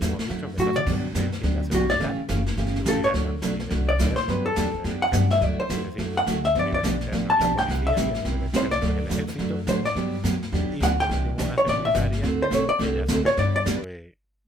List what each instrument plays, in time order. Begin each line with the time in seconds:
0.01 upright bass E2, steel-string acoustic guitar D3 F#3 A3 E4 F#4, snare, hi-hat pedal
0.19 muted upright bass stroke, snare
0.29 upright bass F#2, steel-string acoustic guitar D3 F#3 A3 E4 F#4, brush sweep, snare
0.58 upright bass A2, steel-string acoustic guitar D3 F#3 A3 E4 F#4, hollow-body jazz guitar F#4, hi-hat pedal
0.76 hollow-body jazz guitar D5, mid tom
0.86 upright bass G2, steel-string acoustic guitar D3 F#3 B3 D4 G4, brush sweep, kick, snare, crash
1.14 upright bass F#2, steel-string acoustic guitar D3 F#3 B3 D4 G4, snare, hi-hat pedal
1.32 snare
1.43 upright bass D2, steel-string acoustic guitar D3 F#3 B3 D4 G4, brush sweep, snare
1.71 upright bass B1, steel-string acoustic guitar D3 F#3 B3 D4 G4, hollow-body jazz guitar F#4, snare, hi-hat pedal
1.89 hollow-body jazz guitar D5, snare
1.99 upright bass A1, steel-string acoustic guitar C#3 E3 A3 C#4 G4, brush sweep, snare
2.18 muted upright bass stroke
2.28 upright bass F#1, steel-string acoustic guitar C#3 E3 A3 C#4 G4, snare, hi-hat pedal
2.46 snare
2.56 upright bass G1, steel-string acoustic guitar C#3 E3 A3 C#4 G4, brush sweep, snare
2.67 snare
2.76 snare
2.85 upright bass A1, steel-string acoustic guitar C#3 E3 A3 C#4 G4, hollow-body jazz guitar A4, snare, hi-hat pedal
3.03 hollow-body jazz guitar C#5, snare
3.13 upright bass D2, steel-string acoustic guitar D3 F#3 A3 D4 F#4, brush sweep, snare
3.42 upright bass B1, steel-string acoustic guitar D3 F#3 A3 D4 F#4, snare, hi-hat pedal
3.60 snare
3.70 upright bass C2, steel-string acoustic guitar D3 F#3 A3 D4 F#4, brush sweep, snare
3.89 hollow-body jazz guitar D5
3.99 upright bass D2, steel-string acoustic guitar D3 F#3 A3 D4 F#4, snare, hi-hat pedal
4.16 hollow-body jazz guitar C5, muted upright bass stroke, snare
4.28 upright bass G2, steel-string acoustic guitar D3 F#3 B3 D4 G4, hollow-body jazz guitar B4, brush sweep, snare
4.46 hollow-body jazz guitar A4
4.56 upright bass E2, steel-string acoustic guitar D3 F#3 B3 D4 G4, snare, hi-hat pedal
4.74 muted upright bass stroke
4.84 upright bass F#2, steel-string acoustic guitar D3 F#3 B3 D4 G4, brush sweep, snare
5.02 hollow-body jazz guitar F#5
5.12 upright bass G2, steel-string acoustic guitar D3 F#3 B3 D4 G4, snare, hi-hat pedal
5.30 hollow-body jazz guitar E5, snare
5.41 upright bass D2, steel-string acoustic guitar D3 F#3 A3 E4 F#4, hollow-body jazz guitar D5, brush sweep, snare
5.59 hollow-body jazz guitar C5, muted upright bass stroke
5.69 upright bass E2, steel-string acoustic guitar D3 F#3 A3 E4 F#4, snare, hi-hat pedal
5.98 upright bass F#2, steel-string acoustic guitar D3 F#3 A3 E4 F#4, brush sweep, snare
6.17 hollow-body jazz guitar F#5
6.27 upright bass D2, steel-string acoustic guitar D3 F#3 A3 E4 F#4, snare, hi-hat pedal
6.44 hollow-body jazz guitar E5, snare
6.55 upright bass G1, steel-string acoustic guitar D3 F3 B3 D4 G4, brush sweep, snare
6.59 hollow-body jazz guitar D5
6.73 hollow-body jazz guitar D5, kick
6.83 upright bass B1, steel-string acoustic guitar D3 F3 B3 D4 G4, snare, hi-hat pedal
7.01 snare
7.12 upright bass A1, steel-string acoustic guitar D3 F3 B3 D4 G4, brush sweep, snare
7.30 hollow-body jazz guitar A5, muted upright bass stroke
7.39 upright bass B1, steel-string acoustic guitar D3 F3 B3 D4 G4, snare, hi-hat pedal
7.58 hollow-body jazz guitar G5, snare
7.68 upright bass C2, steel-string acoustic guitar C3 G3 C4 E4 G4, hollow-body jazz guitar F#5, brush sweep, snare
7.87 hollow-body jazz guitar E5
7.96 upright bass A1, steel-string acoustic guitar C3 G3 C4 E4 G4, snare, hi-hat pedal
8.14 snare
8.25 upright bass B1, steel-string acoustic guitar C3 G3 C4 E4 G4, brush sweep, snare
8.53 upright bass C2, steel-string acoustic guitar C3 G3 C4 E4 G4, hollow-body jazz guitar C5, snare, hi-hat pedal
8.71 hollow-body jazz guitar D5, snare
8.81 upright bass D2, steel-string acoustic guitar D3 F#3 A3 D4 F#4, brush sweep, snare
9.09 upright bass E2, steel-string acoustic guitar D3 F#3 A3 D4 F#4, snare, hi-hat pedal
9.28 snare
9.38 upright bass F#2, steel-string acoustic guitar D3 F#3 A3 D4 F#4, brush sweep, snare
9.67 upright bass A2, steel-string acoustic guitar D3 F#3 A3 D4 F#4, hollow-body jazz guitar C5, snare, hi-hat pedal
9.85 hollow-body jazz guitar D5, snare
9.95 upright bass G2, steel-string acoustic guitar D3 F#3 B3 D4 G4, brush sweep, snare
10.23 upright bass F#2, steel-string acoustic guitar D3 F#3 B3 D4 G4, snare, hi-hat pedal
10.43 snare
10.52 upright bass E2, steel-string acoustic guitar D3 F#3 B3 D4 G4, brush sweep, snare
10.70 muted upright bass stroke
10.80 upright bass D2, steel-string acoustic guitar D3 F#3 B3 D4 G4, hollow-body jazz guitar F#5, snare, hi-hat pedal
11.00 hollow-body jazz guitar G5, snare
11.09 upright bass C2, steel-string acoustic guitar C3 E3 D4 G4, brush sweep, snare
11.38 upright bass B1, steel-string acoustic guitar C3 E3 D4 G4, snare, hi-hat pedal
11.58 hollow-body jazz guitar C#5
11.66 upright bass A1, steel-string acoustic guitar C3 E3 D4 G4, hollow-body jazz guitar D5, brush sweep, snare
11.85 hollow-body jazz guitar E5
11.94 upright bass G1, steel-string acoustic guitar C3 E3 D4 G4, snare, hi-hat pedal
12.12 snare
12.22 upright bass D2, steel-string acoustic guitar D3 A3 C4 F#4 A4, brush sweep, snare
12.42 hollow-body jazz guitar C5
12.51 upright bass B1, steel-string acoustic guitar D3 A3 C4 F#4 A4, snare, hi-hat pedal
12.55 hollow-body jazz guitar C#5
12.69 hollow-body jazz guitar D5, muted upright bass stroke
12.79 upright bass C2, steel-string acoustic guitar D3 A3 C4 F#4 A4, brush sweep, snare
13.08 upright bass D2, steel-string acoustic guitar D3 A3 C4 F#4 A4, snare, hi-hat pedal
13.26 hollow-body jazz guitar C#5, muted upright bass stroke, snare
13.37 upright bass G2, steel-string acoustic guitar D3 G3 B3 D4 G4, hollow-body jazz guitar D5, brush sweep, snare
13.56 hollow-body jazz guitar D5
13.65 upright bass F#2, steel-string acoustic guitar D3 G3 B3 D4 G4, snare, hi-hat pedal